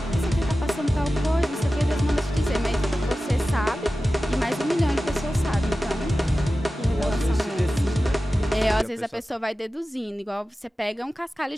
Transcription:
0.00 0.25 D1 medium
0.13 kick medium
0.13 ride medium
0.23 0.31 F1 loud
0.23 snare soft
0.32 0.49 G1 loud
0.32 1.23 G3 medium
0.32 1.23 A#3 medium
0.32 1.23 D4 medium
0.32 1.23 F4 medium
0.32 1.23 A4 medium
0.32 kick loud
0.32 ride medium
0.42 snare medium
0.50 kick loud
0.50 ride medium
0.69 snare loud
0.69 ride medium
0.88 1.26 G1 loud
0.88 kick medium
0.88 ride medium
1.06 ride medium
1.16 snare soft
1.25 1.42 C2 loud
1.25 ride medium
1.43 snare loud
1.43 ride medium
1.53 snare soft
1.62 kick loud
1.62 ride medium
1.72 snare soft
1.80 2.72 G3 medium
1.80 2.72 A#3 medium
1.80 2.72 D4 medium
1.80 2.72 F4 medium
1.80 2.72 A4 medium
1.80 kick loud
1.80 ride medium
1.91 snare soft
1.99 kick loud
1.99 ride medium
2.09 2.35 G1 medium
2.09 snare medium
2.18 snare loud
2.18 ride medium
2.37 2.73 G1 loud
2.37 kick medium
2.37 ride medium
2.46 snare soft
2.55 snare loud
2.55 ride medium
2.65 snare loud
2.65 ride medium
2.74 3.10 G1 medium
2.74 snare loud
2.74 ride medium
2.84 snare loud
2.84 ride medium
2.93 snare loud
2.93 ride medium
3.02 snare soft
3.11 snare loud
3.11 ride medium
3.21 snare soft
3.30 3.47 D1 loud
3.30 4.21 D3 medium
3.30 4.21 F3 medium
3.30 4.21 A3 medium
3.30 4.21 C4 medium
3.30 4.21 E4 medium
3.30 kick loud
3.30 ride medium
3.40 snare medium
3.49 kick loud
3.49 ride medium
3.67 snare loud
3.67 ride medium
3.86 4.25 D1 loud
3.86 snare loud
3.86 ride medium
4.04 kick medium
4.04 ride medium
4.14 snare loud
4.14 ride medium
4.23 4.40 G1 loud
4.23 snare loud
4.23 ride medium
4.33 snare loud
4.33 ride medium
4.42 snare loud
4.42 ride medium
4.52 snare loud
4.52 ride medium
4.60 snare loud
4.60 ride medium
4.70 snare loud
4.70 ride medium
4.79 5.70 D3 medium
4.79 5.70 F3 medium
4.79 5.70 A3 medium
4.79 5.70 C4 medium
4.79 5.70 E4 medium
4.79 kick loud
4.79 ride medium
4.89 snare soft
4.97 snare loud
4.97 ride medium
5.07 5.34 D1 medium
5.07 snare loud
5.07 ride medium
5.16 snare loud
5.16 ride medium
5.35 5.71 D1 loud
5.35 kick loud
5.35 ride medium
5.45 snare soft
5.53 kick loud
5.53 ride medium
5.63 snare soft
5.72 6.21 D1 medium
5.72 snare loud
5.72 ride medium
5.82 snare loud
5.82 ride medium
5.91 snare loud
5.91 ride medium
6.01 snare soft
6.09 kick medium
6.09 ride medium
6.19 6.27 F1 loud
6.19 snare loud
6.19 ride medium
6.28 6.45 G1 loud
6.28 7.19 G3 medium
6.28 7.19 A#3 medium
6.28 7.19 D4 medium
6.28 7.19 F4 medium
6.28 7.19 A4 medium
6.28 kick loud
6.28 ride medium
6.38 snare medium
6.46 kick loud
6.46 ride medium
6.65 snare loud
6.65 ride medium
6.84 7.23 G1 loud
6.84 kick medium
6.84 ride medium
7.02 ride medium
7.12 snare soft
7.21 7.38 C2 loud
7.21 ride medium
7.40 snare loud
7.40 ride medium
7.50 snare soft
7.58 kick loud
7.58 ride medium
7.68 snare soft
7.77 8.68 G3 medium
7.77 8.68 A#3 medium
7.77 8.68 D4 medium
7.77 8.68 F4 medium
7.77 8.68 A4 medium
7.77 kick loud
7.77 ride medium
7.87 snare soft
7.96 kick loud
7.96 ride medium
8.06 8.32 G1 medium
8.06 snare medium
8.14 snare loud
8.14 ride medium
8.33 8.69 G1 loud
8.33 kick loud
8.33 ride medium
8.43 snare soft
8.52 snare loud
8.52 ride medium
8.61 snare loud
8.61 ride medium
8.70 8.81 G1 medium
8.70 snare loud
8.70 ride medium

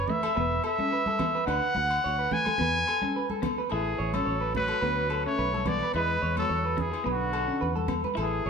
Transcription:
0.00 0.22 B4 medium
0.00 0.12 C#5 medium
0.08 0.28 A3 medium
0.08 0.64 E5 medium
0.08 low conga medium
0.23 0.35 A4 medium
0.23 low agogo medium
0.35 0.59 E1 loud
0.35 0.56 B3 medium
0.35 0.63 B4 medium
0.63 0.91 A4 medium
0.63 1.44 E5 medium
0.63 low agogo medium
0.79 0.98 C#4 medium
0.79 high conga medium
0.92 1.07 B4 medium
1.06 1.34 A4 medium
1.06 high conga medium
1.19 1.39 B3 medium
1.19 low conga medium
1.19 low agogo medium
1.35 1.48 B4 medium
1.46 1.60 D2 medium
1.46 1.66 D4 medium
1.46 1.75 B4 medium
1.46 2.35 F#5 loud
1.46 low agogo medium
1.75 1.98 D2 medium
1.75 2.03 F#5 medium
1.75 high conga medium
1.90 low agogo medium
2.04 2.27 D2 medium
2.04 2.18 C#5 medium
2.19 2.45 B4 medium
2.31 2.51 A3 medium
2.31 3.44 G#5 loud
2.31 low conga medium
2.45 2.59 A4 medium
2.45 high conga medium
2.45 low agogo medium
2.58 2.82 E2 medium
2.58 2.78 B3 medium
2.58 2.87 B4 medium
2.58 low conga medium
2.87 3.15 A4 medium
2.87 low agogo medium
3.02 3.21 C#4 medium
3.02 high conga medium
3.16 3.30 B4 medium
3.30 3.57 A4 medium
3.30 high conga medium
3.42 3.61 B3 medium
3.42 low conga medium
3.42 low agogo medium
3.58 3.71 B4 medium
3.69 3.94 A1 medium
3.69 3.90 E4 medium
3.69 4.15 G#4 medium
3.69 3.98 A4 medium
3.69 low agogo soft
3.74 4.18 E3 medium
3.99 4.21 A1 medium
3.99 4.24 C#5 medium
4.13 4.55 F#3 medium
4.13 4.33 C#4 medium
4.13 4.55 A4 medium
4.13 high conga medium
4.13 low agogo medium
4.26 4.70 A1 medium
4.26 4.40 C#5 medium
4.41 4.68 B4 medium
4.55 5.22 F#3 medium
4.55 4.75 A3 medium
4.55 5.22 B4 loud
4.55 low conga medium
4.68 4.81 A4 medium
4.68 low agogo medium
4.81 5.26 D2 loud
4.81 5.01 B3 medium
4.81 5.09 B4 medium
5.10 5.37 A4 medium
5.10 low agogo medium
5.26 5.67 A3 medium
5.26 5.45 C#4 medium
5.26 5.69 C#5 medium
5.38 5.82 B1 loud
5.38 5.53 B4 medium
5.54 5.80 A4 medium
5.54 high conga medium
5.65 5.94 B3 medium
5.65 5.86 B3 medium
5.65 5.93 D5 medium
5.65 high conga medium
5.65 low conga medium
5.65 low agogo medium
5.80 5.93 B4 medium
5.80 high conga medium
5.93 6.16 E2 medium
5.93 6.34 G#3 medium
5.93 6.14 E4 medium
5.93 6.21 B4 medium
5.93 6.34 B4 medium
5.93 low agogo soft
6.22 6.44 E2 medium
6.22 6.48 C#5 medium
6.36 6.83 F#3 medium
6.36 6.55 B3 medium
6.36 6.82 A4 medium
6.36 high conga medium
6.36 low agogo medium
6.49 6.94 E2 medium
6.49 6.64 C#5 medium
6.65 6.91 B4 medium
6.77 7.07 G#4 medium
6.77 muted clean electric guitar stroke medium
6.77 low conga medium
6.81 7.08 E3 medium
6.92 muted clean electric guitar stroke medium
6.92 low agogo medium
7.04 7.50 B1 medium
7.04 7.24 B3 medium
7.04 7.32 B4 medium
7.08 7.87 D3 medium
7.08 7.88 F#4 medium
7.33 7.60 A4 medium
7.33 low agogo medium
7.48 7.67 C#4 medium
7.61 8.06 E2 medium
7.61 7.75 B4 medium
7.75 8.03 A4 medium
7.75 high conga medium
7.88 8.08 B3 medium
7.88 high conga medium
7.88 low conga medium
7.88 low agogo medium
8.04 8.17 B4 medium
8.04 high conga medium
8.15 8.39 A1 medium
8.15 8.35 E4 medium
8.15 8.44 A4 medium
8.15 low agogo medium
8.21 8.50 E3 medium
8.21 8.50 G#4 medium
8.46 8.50 A1 medium
8.46 8.50 C#5 medium

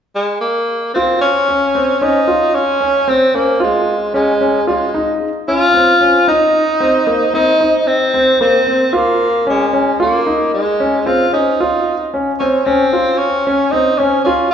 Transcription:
0.15 0.40 G#3 medium
0.41 0.90 A#3 medium
0.94 1.19 C4 medium
0.94 1.29 F4 medium
1.21 2.04 C#4 medium
1.48 1.65 C#4 medium
1.75 1.91 C4 medium
2.02 2.18 C#4 medium
2.02 2.56 D#4 medium
2.28 2.61 F4 medium
2.54 3.10 C#4 medium
2.81 2.97 C#4 medium
3.08 3.24 C4 medium
3.08 3.36 C4 medium
3.34 3.61 A#3 medium
3.34 3.51 C#4 medium
3.60 4.12 G#3 medium
3.60 3.94 F4 medium
4.14 4.64 G#3 medium
4.14 4.31 C#4 medium
4.41 4.57 C#4 medium
4.67 5.17 G#3 medium
4.67 4.84 F4 medium
4.94 5.28 D#4 medium
5.48 5.64 C#4 medium
5.48 6.24 F4 loud
5.74 5.91 C4 medium
6.01 6.17 C#4 medium
6.28 6.61 D#4 medium
6.28 7.30 D#4 medium
6.80 6.97 C4 medium
7.07 7.23 A#3 medium
7.34 7.50 C4 medium
7.34 7.89 D#4 loud
7.61 7.94 D#4 medium
7.87 8.40 C4 medium
8.14 8.31 C4 medium
8.41 8.57 A#3 medium
8.41 8.96 C4 medium
8.67 8.83 C4 medium
8.93 9.47 A#3 medium
8.93 9.26 F4 medium
9.47 9.98 G#3 medium
9.47 9.63 C#4 medium
9.73 9.90 C#4 medium
10.00 10.51 A#3 medium
10.00 10.17 F4 medium
10.27 10.60 D#4 medium
10.54 11.08 G#3 medium
10.80 10.97 C#4 medium
11.06 11.23 C4 medium
11.06 11.33 F4 medium
11.33 11.50 C#4 medium
11.33 12.09 D#4 medium
11.60 11.94 F4 medium
12.14 12.30 C#4 medium
12.39 12.57 C4 medium
12.39 12.67 C#4 medium
12.65 13.19 C4 medium
12.65 12.83 C#4 medium
12.93 13.26 F4 medium
13.18 13.72 C#4 medium
13.47 13.63 C#4 medium
13.71 13.90 C4 medium
13.71 13.99 D#4 medium
13.98 14.24 C#4 medium
13.98 14.17 C#4 medium
14.24 14.50 C#4 medium
14.24 14.54 F4 medium

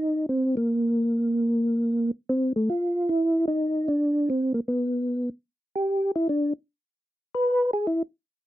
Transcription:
0.00 0.26 D#4 medium
0.29 0.55 C4 medium
0.57 2.11 A#3 medium
2.29 2.53 C4 medium
2.56 2.69 A3 medium
2.70 3.10 F4 medium
3.09 3.45 E4 medium
3.48 3.89 D#4 medium
3.88 4.29 D4 medium
4.30 4.53 C4 medium
4.54 4.60 A#3 medium
4.68 5.29 B3 medium
5.76 6.11 G4 medium
6.16 6.28 E4 medium
6.29 6.53 D4 medium
7.35 7.71 B4 loud
7.73 7.86 G#4 medium
7.87 8.03 E4 medium

